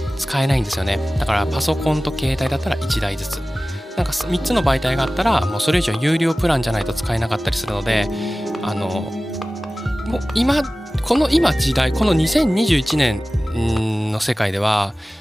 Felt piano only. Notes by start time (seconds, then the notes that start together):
0.91 D#3 A#3
0.96 C#4 G4
1.46 D#3 A#3
1.51 C#4 G4
4.37 F3 C4
4.43 D#4 G#4
4.94 F3 C4
4.99 D#4 G#4
7.86 F3 G#3
7.92 D#4 G4
8.42 F3 G#3
8.47 D#4 G4
11.34 D#3 A#3
11.39 C4 G4
11.90 D#3 A#3
11.96 C4 G4